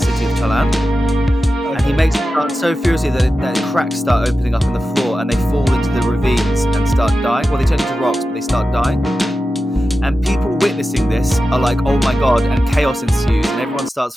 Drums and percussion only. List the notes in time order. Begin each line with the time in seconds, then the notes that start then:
0.02 kick, closed hi-hat, crash
0.37 closed hi-hat
0.73 snare, clap, closed hi-hat
1.09 closed hi-hat
1.28 kick
1.43 kick, closed hi-hat
1.79 kick, closed hi-hat
1.99 kick
2.14 snare, clap, closed hi-hat
2.49 closed hi-hat
2.85 kick, closed hi-hat
3.20 kick, closed hi-hat
3.55 snare, clap, closed hi-hat
3.91 closed hi-hat
4.10 kick
4.26 closed hi-hat
4.61 kick, closed hi-hat
4.97 snare, clap, closed hi-hat
5.32 closed hi-hat
5.67 kick, closed hi-hat
6.02 closed hi-hat
6.37 snare, clap, closed hi-hat
6.73 closed hi-hat
6.92 kick
7.08 kick, closed hi-hat
7.44 kick, closed hi-hat
7.63 kick
7.79 snare, clap, closed hi-hat
8.14 closed hi-hat
8.49 closed hi-hat
8.84 closed hi-hat
9.05 snare
9.20 snare, clap, closed hi-hat
9.56 closed hi-hat
9.91 closed hi-hat
10.26 closed hi-hat
10.61 snare, clap, closed hi-hat
10.96 closed hi-hat
11.31 kick, closed hi-hat
11.67 closed hi-hat
12.02 snare, clap, closed hi-hat
12.38 closed hi-hat
12.57 kick
12.73 kick, closed hi-hat
13.08 kick, closed hi-hat
13.28 kick
13.44 snare, clap, closed hi-hat
13.79 closed hi-hat